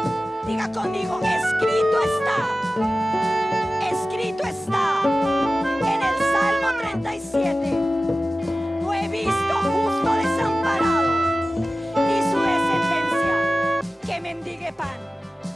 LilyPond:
<<
  \new Staff \with { instrumentName = "Harmonica" } { \time 12/8 \key a \mixolydian \tempo 4. = 52 a'4 r8 a''16 fis''16 e''16 dis''16 d''16 cis''16 b'8 a'2 r8 | g'8 a'16 g'16 a'16 c''16 a'16 c''16 cis''4 r2. | g'8 a'16 g'16 a'16 c''16 a'16 c''16 e''4 r8 a'8 b'4 cis''4 | }
  \new Staff \with { instrumentName = "Steel-string acoustic guitar" } { \time 12/8 \key a \mixolydian << { r8 a8 fis'4 a'4. a8 fis'4 fis'4 | r8 cis'8 e'4 e'4. cis'8 e'4 e'4 | r8 cis'8 e'4 e'4. cis'8 e'4 e'4 | } \\ { d4 r8 fis4 r8 d4 r8 fis4 r8 | a,4 r8 e4 r8 a,4 r8 e4 r8 | a,4 r8 e4 r8 a,4 r8 e4 r8 | } >> }
>>